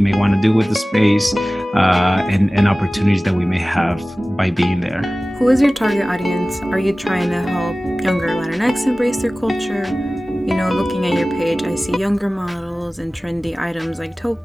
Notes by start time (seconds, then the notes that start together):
0.10 G#3 B3 E4 G#4
0.52 G#3 B3 E4
0.76 C#5
0.92 G#3 B3 E4 B4
1.32 G#3 B3 E4
1.37 B4
1.73 G#3 B3 E4
1.96 A4
2.14 G#3 B3 E4 G#4
2.55 G#3 B3 E4 G#4
2.95 G#3 B3 E4
3.36 G#3 B3 E4
3.77 G#3 B3 E4
4.17 G#3 B3 E4
4.58 G#3 B3 E4
4.63 G#4
4.99 A3 C#4 F#4
5.04 F#4
5.40 A3 C#4 F#4
5.64 C#5
5.81 A3 C#4 F#4 A4
6.22 A3 C#4 F#4 A4
6.62 A3 C#4 F#4
7.03 A3 C#4 F#4 G#4
7.43 A3 C#4 F#4
7.84 A3 C#4 F#4
8.08 C#5
8.24 A3 C#4 F#4 A4
8.65 A3 C#4 F#4
8.69 A4
9.06 A3 C#4 F#4
9.47 A3 C#4 F#4
9.87 F#2 A3 D4 F#4
10.27 F#2 A3 D4 F#4
10.51 E4
10.68 F#2 A3 D4 F#4 B4
11.09 F#2 A3 D4 F#4 A4
11.49 F#2 A3 D4 F#4
11.91 F#2 A3 D4 F#4 B4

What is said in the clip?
may want to do with the space uh, and, and opportunities that we may have by being there. Who is your target audience? Are you trying to help younger Latinx embrace their culture? You know, looking at your page, I see younger models and trendy items like tote